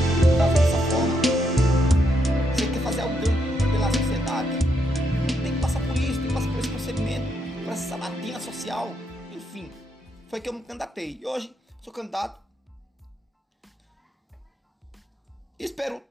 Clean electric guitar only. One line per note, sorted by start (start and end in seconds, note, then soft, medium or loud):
0.00 1.91 F3 medium
0.00 1.23 C4 medium
0.00 0.22 E4 medium
0.00 0.54 A4 medium
0.22 0.89 E4 medium
0.55 1.56 A4 medium
0.90 2.25 E4 medium
1.24 2.58 C4 medium
1.57 1.97 A4 medium
1.91 4.60 C3 medium
2.25 2.92 E4 medium
2.58 3.26 C4 soft
2.92 4.27 E4 medium
3.26 3.94 C4 medium
3.60 6.28 B4 medium
3.94 5.28 C4 medium
4.28 4.95 E4 soft
4.95 5.61 E4 medium
5.28 5.94 C4 medium
5.61 6.96 E4 medium
5.95 6.62 C4 medium
6.29 7.37 B4 medium
6.62 7.97 C4 soft
6.96 7.64 E4 soft
7.30 10.00 F3 medium
7.64 8.32 E4 medium
7.98 8.66 C4 soft
8.32 8.49 D4 soft
8.49 9.66 E4 soft
8.66 9.33 C4 medium
8.99 11.68 A4 medium
9.34 10.68 C4 soft
9.67 10.34 E4 soft
10.01 13.26 F3 medium
10.34 11.02 E4 medium
10.68 11.35 C4 soft
11.02 12.35 E4 soft
11.36 12.02 C4 soft
11.68 13.26 A4 medium
12.03 13.26 C4 soft
12.36 13.26 E4 soft